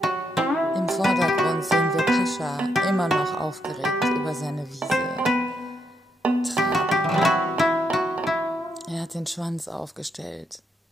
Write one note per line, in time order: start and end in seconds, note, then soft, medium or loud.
0.00 0.35 F#3 medium
0.00 0.36 E4 medium
0.00 1.27 F#4 medium
0.37 0.69 E3 medium
0.37 2.63 E4 medium
0.69 0.84 C3 medium
0.88 1.03 G3 medium
1.04 1.36 B3 medium
1.04 2.04 B4 medium
1.21 1.28 G4 medium
1.28 1.44 G4 medium
1.38 1.69 F#3 medium
1.38 1.78 F#4 medium
1.71 2.03 G3 medium
1.71 2.75 G4 medium
1.98 2.13 C5 medium
2.07 2.54 B3 medium
2.07 3.85 B4 medium
2.59 2.74 B3 medium
2.76 3.08 G3 medium
2.76 3.17 G4 medium
3.11 3.61 F#3 medium
3.11 3.91 F#4 medium
3.64 3.81 F#3 medium
3.84 4.00 G3 medium
3.84 5.89 G4 medium
4.02 4.54 B3 medium
4.02 4.97 B4 medium
4.54 4.79 G3 medium
4.82 4.89 E4 soft
4.90 5.16 C4 medium
4.90 5.32 C5 medium
5.18 5.25 C4 soft
5.25 6.21 B3 medium
5.25 7.03 B4 medium
6.25 6.55 B3 medium
6.57 6.72 G3 medium
6.57 6.81 G4 medium
6.72 6.88 F#3 medium
6.72 6.97 F#4 medium
6.89 7.15 G3 medium
6.89 7.31 G4 medium
7.04 7.31 E3 soft
7.09 7.24 F#3 soft
7.09 7.31 G3 soft
7.14 7.22 G3 medium
7.14 9.60 B3 soft
7.14 9.60 C4 soft
7.21 7.54 F#3 medium
7.21 7.59 E4 medium
7.21 7.93 F#4 medium
7.58 7.89 E3 medium
7.58 8.26 E4 medium
7.90 8.16 F#3 medium
7.90 9.60 F#4 medium
8.18 8.25 F#3 soft
8.24 9.28 E3 medium
8.24 9.60 E4 medium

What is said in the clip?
Im Vordergrund sehen wir Pascha immer noch aufgeregt über seine Wiese traben. Er hat den Schwanz aufgestellt,